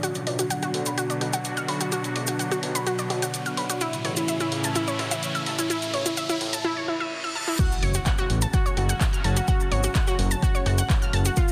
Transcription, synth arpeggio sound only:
0.03 F#4
0.27 D5
0.39 F#4
0.50 F#5
0.63 F#4
0.86 B5
0.98 F#4
1.10 D5
1.21 F#4
1.33 F#5
1.57 F6
1.68 B5
1.81 F#4
1.92 F#4
2.16 D5
2.28 F#4
2.39 F#5
2.52 F#4
2.75 B5
2.87 F#4
2.99 D5
3.10 F#4
3.22 F#5
3.46 F6
3.57 B5
3.70 F#4
3.81 E4
4.05 C#5
4.17 E4
4.28 E5
4.40 E4
4.64 A5
4.76 E4
4.88 C#5
4.99 E4
5.11 E5
5.35 E6
5.46 A5
5.59 E4
5.70 E4
5.94 C#5
6.06 E4
6.17 E5
6.29 E4
6.53 A5
6.64 E4
6.77 C#5
6.88 E4
7.00 E5
7.24 E6
7.35 A5
7.48 E4
7.59 F#4 F#5
7.83 C#5 C#6
7.95 F#4 F#5
8.06 F#5 F#6
8.18 F#4 F#5
8.42 A5 A6
8.53 F#4 F#5
8.66 C#5 C#6
8.77 F#4 F#5
8.89 F#5 F#6
9.13 F6
9.24 A5 A6
9.37 F#4 F#5
9.48 F#4 F#5
9.72 C#5 C#6
9.84 F#4 F#5
9.95 F#5 F#6
10.07 F#4 F#5
10.31 A5 A6
10.42 F#4 F#5
10.55 C#5 C#6
10.66 F#4 F#5
10.78 F#5 F#6
11.02 F6
11.13 A5 A6
11.26 F#4 F#5
11.37 F4 F5

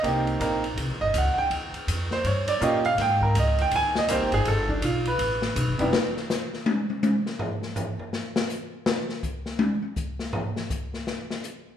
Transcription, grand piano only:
0.03 A#3 C4 D#4 G4
0.40 A#3 C4 D#4 A#4
1.01 D#5
1.18 F#5
1.34 F#5
1.38 G5
2.13 C5
2.27 C#5
2.48 D5
2.61 A#3 C#4 F4 G4 D#5
2.86 F5
3.01 G5
3.23 A#4
3.39 D#5
3.62 G5
3.76 G#5
3.98 D#5
4.08 A#3 C4 D#4 G4 C5
4.34 G#4
4.48 A4
4.69 D4
4.84 F4
5.07 B4
5.78 C3 G3 B3 D4 E4

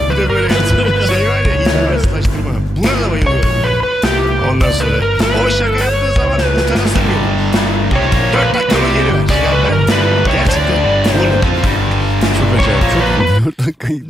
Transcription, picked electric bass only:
Already playing: C#2
0.28 G1
0.49 G1
1.45 C#2
2.03 G1
2.25 G1
3.22 C2
3.43 A#1
3.82 muted picked electric bass stroke
4.03 C2
4.41 G1
4.61 C#2
5.00 G1
5.18 G1
6.16 C#2
6.75 G1
6.95 G1
7.92 C2
8.12 A#1
8.52 muted picked electric bass stroke
8.73 C2
9.10 G1
9.29 C#2
9.69 G1
9.88 G1
10.25 C2
10.47 D2
10.85 G1
11.43 F2
11.64 G1
12.60 C2
12.81 A#1
13.21 muted picked electric bass stroke

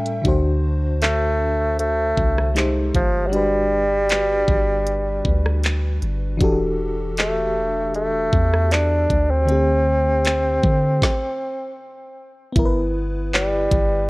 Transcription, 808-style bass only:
0.25 D2
2.17 C2
2.94 G1
4.48 G1
5.25 D2
6.02 G1
6.41 E1
8.33 E2
9.10 D2
10.64 D3
12.56 G1
13.71 G1

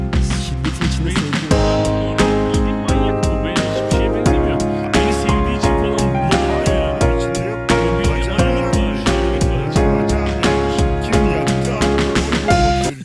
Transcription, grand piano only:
Already playing: F3 G3 C4 F4 F5
1.51 G#2 D#3 C4 D#4 G#4
2.20 C4 D#4 G#4
2.88 C4 D#4 G4
2.95 G#4
3.58 A#4 D#5
3.75 G4 C5
3.93 F4 A#4
4.09 D#4 G#4
4.26 G#2 C#4 F4 G#4
4.95 C#4 F4 G#4
5.29 C6
5.63 C#4 F4 G#4 A#5
5.97 G#5
6.14 G5
6.32 C#4 F4 G4 F5
6.50 D#5
6.67 C#5
7.01 C#4 F4 A#4
7.70 C#4 F4 A#4
8.39 C4 F4 C5
8.45 C#4
9.07 C#4 F4 G4
9.76 G#2 C#4 F4 G#4
10.45 C#4 F4 G#4
11.12 C#4 F4 G#4
11.82 C#4 F4 G#4
12.48 F4 F5
12.84 G3 C4 D#4

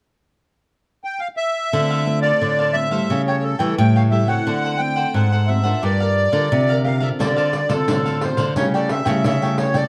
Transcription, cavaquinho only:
1.73 D4 A4 C5 F5
1.90 A4 C5 F5
2.06 muted cavaquinho stroke
2.23 A4 C5 F5
2.41 D4 A4 C5 F5
2.59 A4 C5 F5
2.91 A4 C5 F5
3.10 G4 A4 C#5 G5
3.28 A4 C#5 G5
3.59 A4 C#5 G5
3.96 A4 C#5 G5
4.12 G4 A4 C#5 G5
4.28 A4 C#5 G5
4.47 D4 A4 C5 F#5
4.64 A4 C5 F#5
4.80 muted cavaquinho stroke
4.96 A4 C5 F#5
5.15 D4 A4 C5 F#5
5.32 A4 C5 F#5
5.64 A4 C5 F#5
5.83 G4 A#4 D5 F5
6.00 A#4 D5 F5
6.32 A#4 D5 F5
6.69 A#4 D5 F5
6.84 G4 A#4 D5 F5
7.00 A#4 D5 F5
7.19 D4 A4 C5 F5
7.36 A4 C5 F5
7.52 muted cavaquinho stroke
7.69 A4 C5 F5
7.88 D4 A4 C5 F5
8.06 A4 C5 F5
8.37 A4 C5 F5
8.56 G4 A4 C#5 G5
8.74 A4 C#5 G5
9.05 A4 C#5 G5
9.42 A4 C#5 G5
9.57 G4 A4 C#5 G5
9.74 A4 C#5 G5

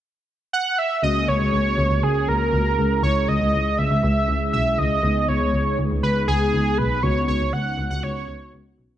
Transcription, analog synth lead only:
0.53 F#5
0.78 E5
1.03 D#5
1.28 C#5
2.03 G#4
2.28 A#4
3.03 C#5
3.28 D#5
3.78 E5
4.53 E5
4.78 D#5
5.28 C#5
6.03 B4
6.28 G#4
6.78 B4
7.03 C#5
7.28 C#5
7.53 F#5
7.90 F#5
8.03 C#5

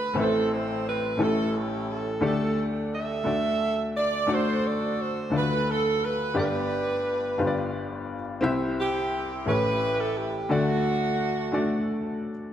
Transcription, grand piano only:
Already playing: D2 D3 A3 D4 F#4 A4 C5 D5
0.14 A1 A2 A3 C4 E4 A4 B4
0.23 C5
1.17 A1 A2 A3 C#4 E4 G4 A4
2.21 D2 D3 A3 D4 G4 A4 D5
3.24 D2 D3 A3 D4 F#4 A4 D5
4.27 A3 D4 F#4 A4 D5
5.30 D2 D3 A3 D4 F4 A4 D5
5.38 F#4
6.34 G1 G2 B3 D4 G4 B4 D5
7.38 G1 G2 D4 F4 G4 B4 C5
7.47 D5
8.41 C2 C3 C4 E4 G4 C5 E5
9.46 A1 A2 C#4 E4 G4 A4 C#5
10.49 D2 D3 A3 D4 F#4 A4 D5
11.52 A3 D4 F#4 A4 D5

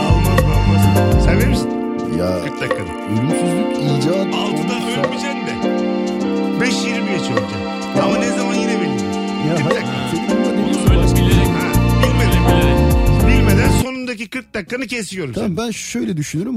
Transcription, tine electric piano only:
Already playing: G3 A#3 D4 F4 A4
0.95 G3 A#3 D4 F4 C5
1.52 A#3 C4 D4 F4
1.57 A4
3.29 A#3 C4 D4 F4 C5
3.86 G3 A#3 D4 F4
3.90 A4
5.62 G3 A#3 D4 F4 C5
6.20 G3 C4 D4 E4
6.25 A#4
7.95 G3 C4 D4 E4 D5
8.53 G3 A#3 D4 F4
8.57 A4
10.28 G3 A#3 D4 F4 C5
10.86 A#3 C4 D4 F4
10.91 A4
12.46 A#3 C4 D4 F4
12.51 C5
13.18 G3 A#3 D4 F4
13.23 A4

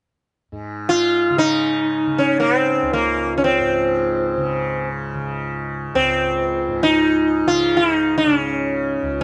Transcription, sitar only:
0.89 F4
1.38 D#4
2.18 C#4
2.40 C4
2.93 A#3
3.38 C#4
3.44 C4
5.95 C4
6.83 D#4
7.48 F4
7.77 E4
7.94 D#4
8.18 D4
8.38 C#4

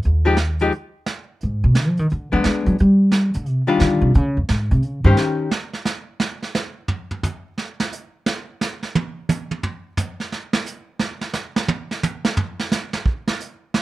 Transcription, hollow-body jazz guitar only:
0.25 F3 G#3 D#4 G4
0.61 F3 G#3 D#4 G4
2.32 G#3 B3 D4
3.67 D#3 G3 D4 F4
5.05 D#3 C#4 G4 C5

